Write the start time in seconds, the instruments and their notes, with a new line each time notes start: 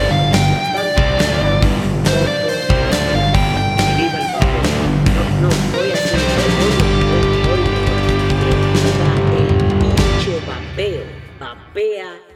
Already playing: distorted electric guitar G3, lead electric guitar D5
0.09 picked electric bass G1, distorted electric guitar G2 D3, lead electric guitar F5
0.31 picked electric bass G1, distorted electric guitar G2 D3, lead electric guitar G5, snare, open hi-hat
0.77 lead electric guitar D5, open hi-hat
0.96 picked electric bass C2, distorted electric guitar C3 G3 C4, kick
1.18 picked electric bass D2, distorted electric guitar D3 A3 D4, snare, open hi-hat
1.40 picked electric bass G1, distorted electric guitar G2 D3
1.62 picked electric bass G1, distorted electric guitar G2 D3 G3, kick, open hi-hat
1.83 picked electric bass G1, distorted electric guitar G2 D3
2.04 picked electric bass G1, distorted electric guitar G2 D3, lead electric guitar C5, snare, open hi-hat
2.27 lead electric guitar D5
2.49 lead electric guitar C5, open hi-hat
2.69 picked electric bass C2, distorted electric guitar C3 G3 C4, kick
2.90 picked electric bass D2, distorted electric guitar D3 A3 D4, lead electric guitar D5, snare, open hi-hat
3.12 picked electric bass G1, distorted electric guitar G2 D3, lead electric guitar F5
3.34 picked electric bass G1, distorted electric guitar G2 D3 G3, lead electric guitar G5, kick, open hi-hat
3.54 picked electric bass G1, distorted electric guitar G2 D3, lead electric guitar G5
3.77 picked electric bass G1, distorted electric guitar G2 D3, snare, open hi-hat
4.21 open hi-hat
4.40 picked electric bass C2, distorted electric guitar C3 G3 C4, kick
4.62 picked electric bass D2, distorted electric guitar D3 A3 D4, snare, open hi-hat
4.84 picked electric bass G1, distorted electric guitar G2 D3
5.06 picked electric bass G1, distorted electric guitar G2 D3 G3, kick, open hi-hat
5.27 picked electric bass G1, distorted electric guitar G2 D3
5.48 picked electric bass G1, distorted electric guitar G2 D3, snare, open hi-hat
5.74 lead electric guitar C5
5.94 lead electric guitar D5, snare
6.05 snare
6.13 picked electric bass C2, distorted electric guitar C3 G3 C4, lead electric guitar C5, snare
6.28 snare
6.36 picked electric bass A#1, distorted electric guitar A#2 F3 A#3, lead electric guitar G4, snare
6.49 snare
6.57 picked electric bass C2, distorted electric guitar C3 G3 C4, snare
6.70 snare
6.78 picked electric bass G1, distorted electric guitar G2 D3 G3, lead electric guitar G4, kick, crash
7.01 kick, crash
7.12 crash
7.23 kick, crash
7.33 crash
7.44 kick, crash
7.55 crash
7.66 kick, crash
7.76 crash
7.86 kick, crash
7.98 crash
8.09 kick, crash
8.19 crash
8.30 kick, crash
8.41 crash
8.51 kick, crash
8.62 crash
8.75 snare
8.85 snare
8.95 high tom
9.05 high tom
9.17 high tom
9.27 mid tom
9.38 mid tom
9.49 mid tom
9.60 mid tom
9.70 mid tom
9.81 floor tom
9.91 floor tom
9.96 picked electric bass G1, distorted electric guitar G2 D3 G3, lead electric guitar G4, kick, snare, crash